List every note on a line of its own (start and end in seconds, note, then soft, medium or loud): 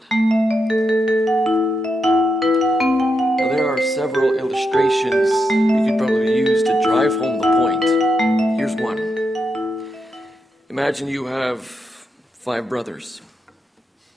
0.11 2.77 A3 medium
0.31 0.88 E5 medium
0.50 1.08 D5 medium
0.70 0.88 A4 medium
0.89 1.07 A4 medium
1.08 1.46 A4 medium
1.27 1.85 F#5 medium
1.46 1.85 E4 medium
1.84 2.42 E5 medium
2.04 2.41 E4 medium
2.04 2.60 F#5 medium
2.42 2.81 E4 medium
2.42 3.00 B4 medium
2.62 3.00 F#5 medium
2.81 5.46 C4 medium
3.00 3.58 G5 medium
3.19 3.77 F#5 medium
3.39 3.57 C5 medium
3.58 3.76 C5 medium
3.77 4.16 C5 medium
4.15 4.54 G4 medium
4.54 5.12 G5 medium
4.74 5.11 G4 medium
4.74 5.30 A5 medium
5.12 5.50 G4 medium
5.12 5.70 D5 medium
5.31 5.70 A5 soft
5.50 5.89 A3 medium
5.69 6.27 E5 medium
5.88 6.46 D5 medium
6.08 6.26 A4 medium
6.27 6.45 A4 medium
6.46 6.85 A4 medium
6.66 7.24 F#5 medium
6.85 7.23 E4 medium
7.23 7.81 E5 soft
7.43 7.80 E4 medium
7.43 7.99 F#5 medium
7.82 8.20 E4 medium
7.82 8.39 B4 soft
8.01 8.39 F#5 medium
8.19 10.86 A3 medium
8.39 8.97 E5 medium
8.59 9.17 D5 medium
8.78 8.96 A4 medium
8.97 9.15 A4 medium
9.17 9.55 A4 medium
9.35 9.93 F#5 medium
9.55 9.94 E4 medium
9.94 10.52 E5 soft
10.13 10.51 E4 medium
10.13 10.70 F#5 medium
10.52 10.91 E4 medium
10.52 11.10 B4 medium
10.71 11.10 F#5 medium